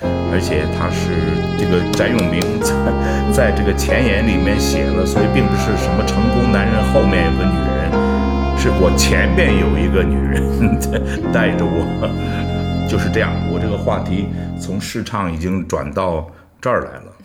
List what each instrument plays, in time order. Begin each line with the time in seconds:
0.02 double bass F1, felt piano F2 C5, ambient pad G#3 F4 D#5, violin G#4
0.26 felt piano F4
0.48 felt piano D#5
0.70 felt piano G#4
0.92 felt piano G4
1.15 felt piano G#4
1.36 felt piano G4
1.58 felt piano G#4
1.80 felt piano D#4
2.01 felt piano F4
2.22 felt piano D#5
2.44 felt piano G#4
2.61 double bass C#2, felt piano C#2 A#4, violin G4
2.65 ambient pad F5
2.86 felt piano F4
3.06 felt piano C#5
3.27 felt piano G#3
3.49 felt piano G4
3.69 felt piano G#4
3.88 felt piano G4 C#5, violin G#4
4.11 felt piano G#4
4.33 felt piano C#4
4.53 felt piano F4
4.73 felt piano C#5
4.95 felt piano G#4
5.16 felt piano C2 C5, double bass C2, ambient pad C4 G4 E5, violin G4
5.37 felt piano G4
5.59 felt piano E5
5.81 felt piano C5
6.03 felt piano A#4
6.25 felt piano C5
6.48 felt piano A#4
6.71 felt piano C5
6.96 felt piano E4
7.19 felt piano G4
7.43 felt piano E5
7.68 felt piano C5
7.90 double bass C#2, felt piano C#2 A#4, violin F4, ambient pad F4 F5
8.17 felt piano A#4
8.41 felt piano F5
8.68 felt piano C5
8.92 felt piano A#4
9.19 felt piano C5
9.46 violin F4, felt piano G#4 A#4
9.75 felt piano C5
10.03 felt piano F4
10.32 felt piano A#4
10.63 felt piano F5
10.94 felt piano C5
11.22 double bass F1, felt piano F2 F4, ambient pad C4 G#4 D#5, violin F5
11.32 felt piano F3
11.39 felt piano D#4
11.46 felt piano G#4
11.53 felt piano C5
11.60 felt piano G#5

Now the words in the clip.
而且他是这个翟永明在在这个前言里面写了，所以并不是什么成功男人后面有个女人，是我前边有一个女人带着我，就是这样。我这个话题从试唱已经转到这儿来了。